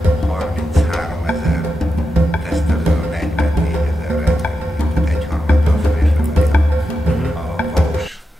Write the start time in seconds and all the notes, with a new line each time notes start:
0.05 bombo low, cowbell, djembe slap, high conga, low conga, djembe bass
0.23 djembe tone
0.40 cowbell, djembe slap
0.58 djembe slap, high conga
0.75 bombo rim, bombo low, cowbell, djembe tone, djembe bass, low conga
0.93 cowbell, djembe slap, djembe tone
1.12 bombo rim
1.29 bombo rim, cowbell, high conga
1.45 bombo low, djembe slap, low conga, djembe bass
1.63 bombo rim, cowbell, djembe slap, high conga, djembe tone
1.81 bombo rim, djembe slap, djembe tone
1.97 high conga, djembe tone
2.16 bombo rim, bombo low, cowbell, djembe slap, djembe tone, low conga, djembe bass
2.34 bombo rim, djembe slap, djembe tone
2.51 cowbell, djembe tone
2.69 djembe slap, high conga, djembe tone
2.86 bombo rim, bombo low, cowbell, djembe tone, low conga, djembe bass
3.03 cowbell, djembe tone
3.22 djembe tone
3.39 bombo rim, cowbell, high conga, djembe tone
3.55 bombo rim, bombo low, djembe tone, low conga, djembe bass
3.74 bombo rim, cowbell, djembe slap, djembe tone
4.10 bombo rim, cowbell, high conga
4.27 bombo rim, bombo low, cowbell, djembe slap, djembe bass, low conga
4.45 bombo rim, djembe slap, djembe tone
4.61 cowbell
4.79 djembe slap, high conga, djembe tone
4.96 bombo rim, bombo low, cowbell, low conga, djembe bass
5.15 cowbell, djembe tone
5.32 djembe tone
5.49 bombo rim, cowbell, high conga, djembe bass
5.66 bombo rim, bombo low, low conga, djembe bass
5.84 bombo rim, cowbell, djembe slap, djembe tone
6.02 djembe bass
6.19 bombo rim, high conga
6.36 bombo rim, bombo low, cowbell, djembe slap, djembe tone, low conga, djembe bass
6.54 bombo rim, djembe slap, djembe tone, djembe bass
6.72 cowbell
6.89 djembe slap, high conga
7.06 bombo rim, cowbell, low conga, djembe bass
7.25 cowbell, djembe tone
7.59 bombo rim, cowbell, high conga
7.77 bombo rim, bombo low, djembe slap, djembe bass, low conga
7.94 bombo rim, cowbell, djembe slap, djembe tone